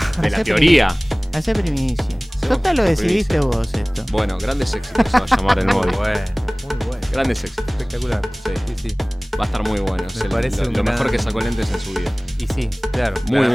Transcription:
0.02 sub bass F#1, kick, snare, closed hi-hat, open hi-hat
0.13 sub bass F#1, snare, closed hi-hat
0.23 kick, closed hi-hat
0.35 sub bass F#1, snare, closed hi-hat
0.45 snare, open hi-hat
0.57 sub bass F#1, closed hi-hat
0.67 kick, snare, closed hi-hat
0.79 sub bass F#1, closed hi-hat
0.89 sub bass F#1, open hi-hat
1.01 sub bass F#1, closed hi-hat
1.11 kick, closed hi-hat
1.23 sub bass F#1, closed hi-hat
1.33 closed hi-hat, open hi-hat
1.45 sub bass F#1, snare, closed hi-hat
1.55 kick, snare, closed hi-hat
1.66 sub bass F#1, snare, closed hi-hat
1.77 sub bass F#1, closed hi-hat, open hi-hat
1.89 sub bass F#1, closed hi-hat
1.99 kick, closed hi-hat
2.10 sub bass F#1, closed hi-hat
2.21 closed hi-hat, open hi-hat
2.32 sub bass F#1, closed hi-hat
2.43 kick, snare, closed hi-hat
2.54 sub bass F#1, closed hi-hat
2.64 sub bass F#1, closed hi-hat, open hi-hat
2.76 sub bass F#1, closed hi-hat
2.87 kick, closed hi-hat
2.98 sub bass F#1, closed hi-hat
3.08 closed hi-hat, open hi-hat
3.20 sub bass F#1, closed hi-hat
3.30 kick, snare, closed hi-hat
3.42 sub bass F#1, closed hi-hat
3.52 sub bass F#1, kick, closed hi-hat, open hi-hat
3.64 sub bass F#1, closed hi-hat
3.74 kick, closed hi-hat
3.86 sub bass F#1, closed hi-hat
3.95 closed hi-hat, open hi-hat
4.07 sub bass F#1, snare, closed hi-hat
4.18 kick, snare, closed hi-hat
4.29 sub bass F#1, closed hi-hat
4.39 sub bass F#1, open hi-hat
4.51 sub bass F#1, closed hi-hat
4.62 kick, closed hi-hat
4.73 sub bass F#1, cross-stick, closed hi-hat
4.84 closed hi-hat, open hi-hat
4.95 sub bass F#1, cross-stick, snare, closed hi-hat
5.05 kick, snare, closed hi-hat
5.17 sub bass F#1, snare, closed hi-hat
5.27 sub bass F#1, closed hi-hat, open hi-hat
5.39 sub bass F#1, closed hi-hat
5.49 kick, closed hi-hat
5.61 sub bass F#1, closed hi-hat
5.71 closed hi-hat, open hi-hat
5.83 sub bass F#1, cross-stick, closed hi-hat
5.92 kick, snare, closed hi-hat
6.05 sub bass F#1, closed hi-hat
6.15 sub bass F#1, cross-stick, closed hi-hat, open hi-hat
6.26 sub bass F#1, closed hi-hat
6.37 kick, closed hi-hat
6.48 sub bass F#1, cross-stick, closed hi-hat
6.59 closed hi-hat, open hi-hat
6.70 sub bass F#1, cross-stick, closed hi-hat
6.81 kick, snare, closed hi-hat
6.92 sub bass F#1, closed hi-hat
7.02 sub bass F#1, kick, snare, closed hi-hat, open hi-hat
7.14 sub bass F#1, snare, closed hi-hat
7.24 kick, closed hi-hat
7.35 sub bass F#1, snare, closed hi-hat
7.46 snare, open hi-hat
7.58 sub bass F#1, cross-stick, closed hi-hat
7.68 kick, snare, closed hi-hat
7.79 sub bass F#1, closed hi-hat
7.90 sub bass F#1, open hi-hat
8.02 sub bass F#1, closed hi-hat
8.12 kick, closed hi-hat
8.23 sub bass F#1, cross-stick, closed hi-hat
8.34 closed hi-hat, open hi-hat
8.45 sub bass F#1, cross-stick, snare, closed hi-hat
8.56 kick, snare, closed hi-hat
8.67 sub bass F#1, snare, closed hi-hat
8.78 sub bass F#1, closed hi-hat, open hi-hat
8.89 sub bass F#1, closed hi-hat
9.00 kick, closed hi-hat
9.11 sub bass F#1, closed hi-hat
9.22 closed hi-hat, open hi-hat
9.33 sub bass F#1, cross-stick, closed hi-hat
9.43 kick, snare, closed hi-hat
9.55 sub bass F#1, closed hi-hat
9.65 sub bass F#1, cross-stick, snare, closed hi-hat, open hi-hat
9.77 sub bass F#1, snare, closed hi-hat
9.87 kick, closed hi-hat
9.99 sub bass F#1, cross-stick, closed hi-hat
10.09 closed hi-hat, open hi-hat
10.21 sub bass F#1, cross-stick, closed hi-hat
10.31 kick, snare, closed hi-hat
10.42 sub bass F#1, closed hi-hat
10.53 sub bass F#1, kick, closed hi-hat, open hi-hat
10.64 sub bass F#1, closed hi-hat
10.75 kick, closed hi-hat
10.86 sub bass F#1, closed hi-hat
10.97 closed hi-hat, open hi-hat
11.08 sub bass F#1, cross-stick, snare, open hi-hat
11.18 kick, snare, closed hi-hat
11.30 sub bass F#1, closed hi-hat
11.40 sub bass F#1, cross-stick, open hi-hat
11.52 sub bass F#1, closed hi-hat
11.62 kick, closed hi-hat, crash
11.74 sub bass F#1, cross-stick, closed hi-hat
11.84 closed hi-hat, open hi-hat
11.96 sub bass F#1, cross-stick, snare, closed hi-hat
12.05 kick, snare, closed hi-hat
12.18 sub bass F#1, snare, closed hi-hat
12.28 sub bass F#1, closed hi-hat, open hi-hat
12.40 sub bass F#1, closed hi-hat
12.50 kick, closed hi-hat
12.62 sub bass F#1, closed hi-hat
12.72 closed hi-hat, open hi-hat
12.83 sub bass F#1, cross-stick, closed hi-hat
12.94 kick, snare, closed hi-hat
13.05 sub bass F#1, closed hi-hat
13.16 sub bass F#1, cross-stick, closed hi-hat, open hi-hat

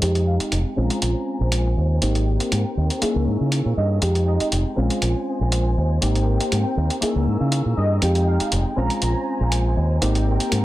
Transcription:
0.01 fingered electric bass F2, reed electric piano G#3 C4 D#4 G4, violin section G#3 D#4 G5, closed hi-hat
0.15 closed hi-hat
0.27 analog polysynth F5
0.40 analog polysynth F5, muted fingered electric bass stroke, closed hi-hat
0.52 fingered electric bass F1, closed hi-hat
0.76 fingered electric bass A#1, reed electric piano G#3 C4 C#4 F4, violin section C5 G#5, analog polysynth A#5
0.90 closed hi-hat
1.02 fingered electric bass A#1, closed hi-hat
1.40 fingered electric bass A#1
1.52 closed hi-hat
1.77 fingered electric bass D#2
2.01 fingered electric bass G#1, reed electric piano A#3 C4 D#4 G4, violin section C4 A#4 G5, closed hi-hat
2.15 closed hi-hat
2.40 closed hi-hat
2.52 fingered electric bass G#2, closed hi-hat
2.77 fingered electric bass D#2
2.90 closed hi-hat
3.01 reed electric piano A#3 D#4 E4 G#4, violin section C#4 E6, muted fingered electric bass stroke, closed hi-hat
3.15 fingered electric bass C#2
3.27 fingered electric bass G#2
3.40 fingered electric bass C#3
3.52 closed hi-hat
3.65 fingered electric bass A#2
3.77 fingered electric bass G2, analog polysynth D#5
4.01 fingered electric bass F2, reed electric piano G#3 C4 D#4 G4, violin section G#3 D#4 G5, closed hi-hat
4.15 closed hi-hat
4.27 analog polysynth D#5
4.40 analog polysynth D#5, muted fingered electric bass stroke, closed hi-hat
4.52 fingered electric bass F1, closed hi-hat
4.76 fingered electric bass A#1, reed electric piano G#3 C4 C#4 F4, violin section C5 G#5
4.90 closed hi-hat
5.02 fingered electric bass A#1, closed hi-hat
5.41 fingered electric bass A#1
5.52 closed hi-hat
5.77 fingered electric bass D#2
6.01 fingered electric bass G#1, reed electric piano A#3 C4 D#4 G4, violin section C4 A#4 G5, closed hi-hat
6.15 closed hi-hat
6.40 closed hi-hat
6.52 fingered electric bass G#2, closed hi-hat
6.77 fingered electric bass D#2
6.90 closed hi-hat
7.01 reed electric piano A#3 D#4 E4 G#4, violin section C#4 A#4 E6, muted fingered electric bass stroke, closed hi-hat
7.15 fingered electric bass C#2
7.27 fingered electric bass G#2
7.40 fingered electric bass C#3
7.52 closed hi-hat
7.65 fingered electric bass A#2
7.77 fingered electric bass G2, analog polysynth D#5
8.01 fingered electric bass F2, reed electric piano G#3 C4 D#4 G4, violin section G#3 D#4 G5, closed hi-hat
8.15 closed hi-hat
8.27 analog polysynth F5
8.40 analog polysynth F5, muted fingered electric bass stroke, closed hi-hat
8.52 fingered electric bass F1, closed hi-hat
8.76 fingered electric bass A#1, reed electric piano G#3 C4 C#4 F4, violin section C5 G#5, analog polysynth A#5
8.90 closed hi-hat
9.02 fingered electric bass A#1, closed hi-hat
9.40 fingered electric bass A#1
9.52 closed hi-hat
9.77 fingered electric bass D#2
10.01 fingered electric bass G#1, reed electric piano A#3 C4 D#4 G4, violin section C4 A#4 G5, closed hi-hat
10.15 closed hi-hat
10.40 closed hi-hat
10.52 fingered electric bass G#2, closed hi-hat

